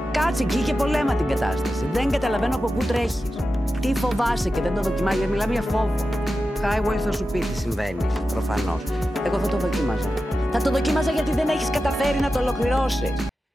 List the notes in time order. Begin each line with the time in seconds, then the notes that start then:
Already playing: A1 D3 A3 B3 C#4 D4 F#4
0.22 shaker
0.37 high bongo, shaker
0.50 G#4, snare, shaker
0.79 shaker
0.94 high bongo, shaker
1.05 B1 A3 C#4, kick, shaker
1.09 D4 F#4 A4
1.37 high bongo, shaker
1.52 shaker
1.66 snare, shaker
1.94 A1, high bongo, shaker
2.10 kick, shaker
2.22 A3 C#4 D4 F#4, shaker
2.39 high bongo
2.52 kick, shaker
2.68 shaker
2.81 D2, snare, shaker
2.96 kick, high bongo
3.10 F#1, kick, shaker
3.25 shaker
3.36 A1 C#3 G#3 B3, kick, shaker
3.40 C#4 E4
3.54 high bongo
3.68 shaker
3.83 shaker
3.97 snare, shaker
4.11 high bongo
4.25 E1 F#4, shaker
4.41 kick, shaker
4.52 G#3 B3 C#4 E4 G#4, high bongo, shaker
4.83 C#5, shaker
4.98 shaker
5.11 B4, snare, high bongo, shaker
5.41 A4, shaker
5.56 high bongo, shaker
5.66 A1 G#3 B3, kick, shaker
5.71 C#4 E4 G#4
5.98 shaker
6.13 high bongo, shaker
6.27 snare, shaker
6.56 E1, high bongo, shaker
6.71 kick, shaker
6.84 G#3 B3 C#4 E4, shaker
7.14 kick, high bongo, shaker
7.29 shaker
7.43 snare, shaker
7.57 kick, high bongo
7.71 D3 B3, kick, shaker
7.87 shaker
7.98 B1 A3 C#4, kick, shaker
8.02 D4 F#4
8.16 high bongo
8.29 shaker
8.44 shaker
8.58 snare, high bongo, shaker
8.87 A1 F#4, shaker
9.02 kick, shaker
9.14 A3 C#4 D4 F#4 G#4, high bongo, shaker
9.45 C#5, shaker
9.60 high bongo, shaker
9.73 B4, snare, shaker
10.02 A4 G#5, shaker
10.17 high bongo, shaker
10.28 B1 A3 C#4, kick, shaker
10.32 D4 F#4
10.60 high bongo, shaker
10.75 shaker
10.89 snare, shaker
11.18 A1, high bongo, shaker
11.33 kick, shaker
11.45 A3 C#4 D4 F#4, shaker
11.62 high bongo
11.75 C#2, kick, shaker
11.87 A3 C#4, shaker
11.92 D4 F#4
12.04 F#1, snare, shaker
12.19 kick, high bongo
12.33 kick, shaker
12.48 shaker
12.59 A1 C#3 G#3 B3, kick, shaker
12.63 C#4 E4
12.77 high bongo
12.91 shaker
13.06 shaker
13.20 snare, shaker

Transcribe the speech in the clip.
Κάτσε εκεί και πολέμα την κατάσταση. Δεν καταλαβαίνω από πού τρέχεις. Τι φοβάσαι και δεν το δοκιμάζεις, γιατί μιλάμε για φόβο. Highwell θα σου πει τι συμβαίνει, προφανώς. Εγώ θα το δοκίμαζα. Θα το δοκίμαζα γιατί δεν έχεις καταφέρει να το ολοκληρώσεις.